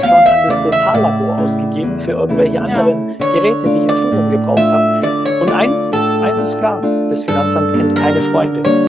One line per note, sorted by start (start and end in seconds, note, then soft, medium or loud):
0.00 0.91 E2 medium
0.00 0.30 A3 soft
0.00 0.30 C#4 soft
0.00 0.30 E4 medium
0.00 0.24 F5 medium
0.26 0.49 E5 medium
0.48 1.20 C#3 soft
0.48 1.20 A3 soft
0.48 1.20 E4 medium
0.48 0.72 D5 medium
0.72 0.92 E5 medium
0.93 1.81 A2 medium
0.93 2.71 D5 medium
1.38 2.11 C#3 soft
1.38 2.10 A3 soft
1.38 2.11 E4 soft
1.83 2.71 E2 medium
2.29 3.02 C#3 soft
2.29 2.73 A3 soft
2.29 2.74 E4 medium
2.74 3.11 A3 medium
2.74 3.11 C#4 soft
2.74 3.11 E4 medium
3.20 4.08 D3 medium
3.20 3.84 C#5 medium
3.65 4.38 A3 soft
3.65 4.38 D4 soft
3.65 4.38 F4 medium
3.89 4.52 D5 medium
4.12 4.99 A2 medium
4.56 5.29 A3 medium
4.56 5.29 D4 soft
4.56 5.29 F4 medium
4.56 4.98 E5 medium
5.02 5.89 D3 medium
5.02 5.23 D5 medium
5.25 5.47 C#5 medium
5.46 6.19 A3 soft
5.46 6.19 D4 soft
5.46 6.19 F4 medium
5.46 5.89 D5 medium
5.92 6.80 A2 medium
5.92 7.24 A4 medium
6.37 6.81 A3 medium
6.37 6.82 D4 soft
6.37 6.82 F4 medium
6.82 7.19 A3 soft
6.82 7.19 D4 soft
6.82 7.19 F4 medium
7.28 8.16 G2 medium
7.28 7.92 A4 medium
7.73 8.46 G3 soft
7.73 8.46 A#3 soft
7.73 8.46 D4 medium
7.96 8.64 A#4 medium
8.19 8.87 D3 medium
8.65 8.87 G3 medium
8.65 8.87 A#3 soft
8.65 8.87 D4 medium
8.65 8.87 C#5 medium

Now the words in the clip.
schon an das Dentallabor ausgegeben für irgendwelche anderen ja. Geräte, die ich im Studium gebraucht habe. Und eins, eins ist klar, das Finanzamt kennt keine Freunde